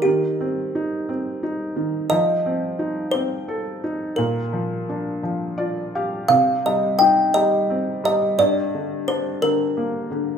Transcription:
<<
  \new Staff \with { instrumentName = "Kalimba" } { \time 6/8 \key c \dorian \tempo 4. = 58 g'2 r4 | ees''4. c''4. | bes'2~ bes'8 r8 | f''8 ees''8 g''8 ees''4 ees''8 |
d''4 c''8 bes'4 r8 | }
  \new Staff \with { instrumentName = "Felt piano" } { \time 6/8 \key c \dorian ees8 c'8 ees'8 c'8 ees'8 ees8 | f8 c'8 ees'8 c'8 a'8 ees'8 | bes,8 f8 d'8 f8 <f' d''>8 <g' f''>8 | c8 g8 ees'8 g8 c'8 g8 |
g,8 d8 d'8 d8 bes8 d8 | }
>>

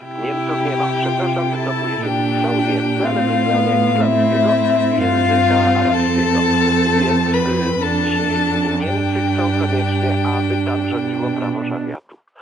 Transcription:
<<
  \new Staff \with { instrumentName = "Violin" } { \time 3/4 \key c \major \tempo 4 = 60 g''4. a''8 g''4 | f''4 e''4 f''4 | a''4. b''8 a''4 | g''2~ g''8 r8 | }
  \new Staff \with { instrumentName = "Violin" } { \time 3/4 \key c \major g'4. a'8 g'4 | f'4 e'4 f'4 | a'4. b'8 a'4 | g'2~ g'8 r8 | }
  \new Staff \with { instrumentName = "Viola" } { \time 3/4 \key c \major e'4 f'8 e'8 d'4 | c'8 b8 c'2~ | c'2 d'4 | d'2. | }
  \new Staff \with { instrumentName = "Cello" } { \clef bass \time 3/4 \key c \major c2 bes,4 | a,2 g,4 | f,2 f,4 | g,2 b,4 | }
>>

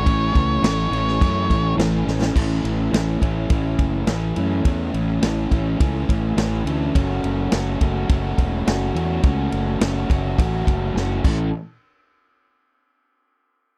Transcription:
<<
  \new Staff \with { instrumentName = "Lead electric guitar" } { \time 4/4 \key a \major \tempo 4 = 105 cis''2. r4 | r1 | r1 | r1 |
r1 | r1 | }
  \new Staff \with { instrumentName = "Overdriven electric guitar" } { \time 4/4 \key a \major <e a cis'>4 <e a cis'>8 <e a cis'>8 <e a cis'>4 <e a cis'>8 <e a cis'>8 | <e a cis'>4 <e a cis'>8 <e a cis'>8 <e a cis'>4 <e a cis'>8 <e a cis'>8 | <e a cis'>4 <e a cis'>8 <e a cis'>8 <e a cis'>4 <e a cis'>8 <e a cis'>8 | <a cis' fis'>4 <a cis' fis'>8 <a cis' fis'>8 <a cis' fis'>4 <a cis' fis'>8 <a cis' fis'>8 |
<a cis' fis'>4 <a cis' fis'>8 <a cis' fis'>8 <a cis' fis'>4 <a cis' fis'>8 <cis' e' a'>8 | r1 | }
  \new Staff \with { instrumentName = "Fingered electric bass" } { \clef bass \time 4/4 \key a \major a,,8 cis,8 a,,8 a,,8 fis,8 a,,8 a,,8 a,,8 | a,,8 a,,8 a,,8 a,,8 a,,8 fis,,8 a,,8 fis,8 | e,8 a,,8 a,,8 a,,8 cis,8 a,,8 a,,8 d,8 | fis,,8 fis,,8 fis,,8 fis,,8 fis,,8 e,,8 fis,,8 e,8 |
cis,8 fis,,8 fis,,8 fis,,8 a,,8 fis,,8 fis,,8 a,,8 | r1 | }
  \new DrumStaff \with { instrumentName = "Drums" } \drummode { \time 4/4 <cymc bd>8 <cymc bd>8 <cymc sn>8 cymc16 sn16 <cymc bd>8 <cymc bd>8 <cymc sn>8 sn16 sn16 | <cymc bd>8 cymr8 <cymr sn>8 <bd cymr>8 <bd cymr>8 <bd cymr>8 <cymr sn>8 cymr8 | <bd cymr>8 cymr8 <cymr sn>8 <bd cymr>8 <bd cymr>8 <bd cymr>8 <cymr sn>8 cymr8 | <bd cymr>8 cymr8 <cymr sn>8 <bd cymr>8 <bd cymr>8 <bd cymr>8 <cymr sn>8 cymr8 |
<bd cymr>8 cymr8 <cymr sn>8 <bd cymr>8 <bd cymr>8 <bd cymr>8 sn8 <cymc bd>8 | r4 r4 r4 r4 | }
>>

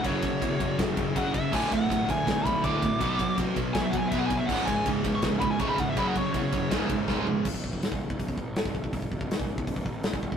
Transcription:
<<
  \new Staff \with { instrumentName = "Lead electric guitar" } { \time 4/4 \key fis \minor \tempo 4 = 162 cis''2 r4 fis''8 e''8 | gis''8 fis''4 gis''4 b''8 d'''4~ | d'''4 r4 gis''16 e''16 fis''16 gis''16 e''16 fis''16 gis''16 e''16 | fis''8 gis''8 r8. cis'''16 r8 b''16 gis''16 cis'''16 b''16 fis''16 e''16 |
b''16 fis''16 cis''8 cis''4 r2 | r1 | r1 | }
  \new Staff \with { instrumentName = "Distorted electric guitar" } { \clef bass \time 4/4 \key fis \minor <fis, cis fis>1 | <d, a, d>1 | <b, fis b>1 | <cis, gis, cis>1 |
<fis, cis fis>2 <cis, gis, cis>2 | r1 | r1 | }
  \new Staff \with { instrumentName = "Distorted electric guitar" } { \clef bass \time 4/4 \key fis \minor <fis, cis fis>8 <fis, cis>8 <fis, cis>8 <fis, cis>8 <fis, cis>8 <fis, cis>8 <fis, cis fis>8 <fis, cis>8 | <d, a, d>8 <d, a,>8 <d, a,>8 <d, a,>8 <d, a,>8 <d, a,>8 <d, a, d>8 <d, a,>8 | <b, fis b>8 <b, fis>8 <b, fis>8 <b, fis>8 <b, fis>8 <b, fis>8 <b, fis b>8 <b, fis>8 | <cis, gis, cis>8 <cis, gis,>8 <cis, gis,>8 <cis, gis,>8 <cis, gis,>8 <cis, gis,>8 <cis, gis, cis>8 <cis, gis,>8 |
<fis, cis fis>8 <fis, cis>8 <fis, cis>8 <fis, cis>8 <cis, gis, cis>8 <cis, gis,>8 <cis, gis, cis>8 <cis, gis,>8 | r1 | r1 | }
  \new Staff \with { instrumentName = "Distorted electric guitar" } { \clef bass \time 4/4 \key fis \minor r1 | <d, a, d>8 <d, a,>8 <d, a,>8 <d, a,>8 <d, a,>8 <d, a,>8 <d, a, d>8 <d, a,>8 | <b, fis b>8 <b, fis>8 <b, fis>8 <b, fis>8 <b, fis>8 <b, fis>8 <b, fis b>8 <b, fis>8 | <cis, gis, cis>8 <cis, gis,>8 <cis, gis,>8 <cis, gis,>8 <cis, gis,>8 <cis, gis,>8 <cis, gis, cis>8 <cis, gis,>8 |
<fis, cis fis>8 <fis, cis>8 <fis, cis>8 <fis, cis>8 <cis, gis, cis>8 <cis, gis,>8 <cis, gis, cis>8 <cis, gis,>8 | r1 | r1 | }
  \new Staff \with { instrumentName = "Picked electric bass" } { \clef bass \time 4/4 \key fis \minor fis,,4 e,8 fis,,8 fis,,8 fis,,8 fis,,4 | d,,8 d,,8 d,,8 d,,8 d,,8 d,,8 d,,8 d,,8 | b,,4 a,,8 b,,8 b,,8 b,,8 b,,4 | cis,,8 cis,,8 cis,,8 cis,,8 cis,,8 cis,,8 cis,,8 cis,,8 |
fis,,4 e,8 fis,,8 cis,,8 cis,,8 cis,,4 | cis,,16 cis,,16 cis,,16 cis,,16 d,,16 cis,,8 cis,,16 cis,,16 cis,,16 a,,8. gis,,16 cis,,16 cis,,16 | cis,,16 cis,,16 cis,,16 cis,,16 d,,16 cis,,8 cis,,16 cis,,16 cis,,16 a,,8. gis,,16 cis,,16 cis,,16 | }
  \new DrumStaff \with { instrumentName = "Drums" } \drummode { \time 4/4 <bd cymr>8 <bd cymr>8 <bd cymr>8 <bd cymr>8 <bd cymr sn>8 <bd cymr>8 <bd cymr>8 <bd cymr>8 | <cymc bd>8 <bd cymr>8 <bd cymr>8 <bd cymr>8 <bd cymr sn>8 <bd cymr>8 <bd cymr>8 <bd cymr>8 | <bd cymr>8 <bd cymr>8 <bd cymr>8 <bd cymr>8 <bd cymr sn>8 <bd cymr>8 <bd cymr>8 <bd cymr>8 | <cymc bd>8 <bd cymr>8 <bd cymr>8 <bd cymr>8 <bd cymr sn>8 <bd cymr>8 <bd cymr>8 <bd cymr>8 |
<bd cymr>8 <bd cymr>8 <bd cymr>8 <bd cymr>8 <bd cymr sn>8 <bd cymr>8 <bd sn>8 tomfh8 | <cymc bd>16 bd16 bd16 bd16 <hho sn>16 bd8 bd16 <hho bd>16 bd16 bd8 <hho sn>16 bd16 bd16 bd16 | <hho bd>16 bd16 bd16 bd16 <hho sn>16 bd8 bd16 <hho bd>16 bd16 bd8 <hho sn>16 bd16 bd16 bd16 | }
>>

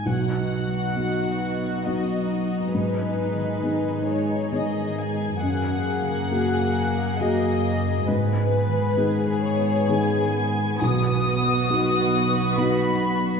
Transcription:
<<
  \new Staff \with { instrumentName = "Violin section" } { \time 3/4 \key b \major \tempo 4 = 67 fis''2 dis''4 | b'4. cis''8 dis''8 gis''8 | fis''2 dis''4 | b'4. cis''8 gis''4 |
dis'''2 b''4 | }
  \new Staff \with { instrumentName = "Violin section" } { \time 3/4 \key b \major << { fis'2. | gis'2.~ | gis'2. | gis'2. |
fis'2. | } \\ { dis'2.~ | dis'2. | ais2. | b2.~ |
b2. | } >> }
  \new Staff \with { instrumentName = "Felt piano" } { \time 3/4 \key b \major b,,4 <b dis' fis'>4 <b dis' fis'>4 | gis,4 <b dis' gis'>4 <b dis' gis'>4 | fis,4 <ais fis' gis'>4 <ais fis' gis'>4 | gis,4 <b dis' gis'>4 <b dis' gis'>4 |
b,,4 <b dis' fis'>4 <b dis' fis'>4 | }
  \new Staff \with { instrumentName = "Harp" } { \time 3/4 \key b \major \tuplet 3/2 { b,8 b8 fis8 b8 fis'8 b8 fis8 b8 fis'8 } | \tuplet 3/2 { gis,8 b8 dis8 b8 gis'8 b8 dis8 b8 gis'8 } | \tuplet 3/2 { fis,8 ais8 cis8 ais8 gis'8 ais8 cis8 ais8 gis'8 } | \tuplet 3/2 { gis,8 b8 dis8 b8 gis'8 b8 dis8 b8 gis'8 } |
\tuplet 3/2 { b,8 b8 fis8 b8 fis'8 b8 fis8 b8 fis'8 } | }
  \new Staff \with { instrumentName = "Cello section" } { \clef bass \time 3/4 \key b \major b,2. | gis,2. | fis,2. | gis,2. |
b,2. | }
>>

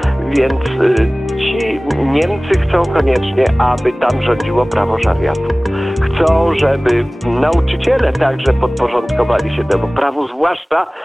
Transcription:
<<
  \new Staff \with { instrumentName = "Soft synth lead" } { \time 4/4 \key c \minor \tempo 4 = 96 bes'8 bes'8 g'2~ g'8 r8 | r8 g'4 bes'8 c''8 c''8. bes'8. | bes'4 g'2~ g'8 r8 | r4. bes'8 d''8 ees''8 d''4 | }
  \new Staff \with { instrumentName = "Reed electric piano" } { \time 4/4 \key c \minor <ees' g' bes' d''>1 | <f' g' bes' d''>1 | <f' g' bes' d''>1 | <ees' g' bes' c''>1 | }
  \new Staff \with { instrumentName = "Clean electric guitar" } { \time 4/4 \key c \minor <c bes ees' g'>8 bes8 g'8 ees'8 bes8 g'8 bes8 ees'8 | g,8 f8 d'8 bes8 f8 d'8 f8 bes8 | g,8 f8 d'8 bes8 f8 d'8 f8 bes8 | c8 g8 ees'8 bes8 g8 ees'8 g8 bes8 | }
  \new Staff \with { instrumentName = "Fingered electric bass" } { \clef bass \time 4/4 \key c \minor c,4 c8 c,4. d,8 f,,8 | g,,4 g,8 g,,8. r16 g,,8 aes,,8 f,,8 | g,,4 g,8 g,,8 g,8 g,,8 g,,16 r16 bes,,8 | c,4 c8 c,8. r16 c,8 d,8 bes,,8 | }
  \new DrumStaff \with { instrumentName = "Drums" } \drummode { \time 4/4 <hh bd>8 hh16 <bd ss>16 <hh ss>8 <hh bd>8 hh8 hh8 <hh ss>8 hh8 | <hh bd>8 hh16 <bd ss>16 <hh ss>8 <hh bd>8 hh8 hh8 <hh ss>8 hh8 | <hh bd>8 hh16 <bd ss>16 <hh ss>8 <hh bd>8 <hh bd>8 hh8 <hh ss>8 hh8 | <hh bd>8 hh16 <bd ss>16 <hh ss>8 <hh bd>8 hh8 hh8 <hh ss>8 hh8 | }
>>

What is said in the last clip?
Więc y, ci Niemcy chcą koniecznie, aby tam rządziło prawo szariatu. Chcą, żeby nauczyciele także podporządkowali się temu prawu, zwłaszcza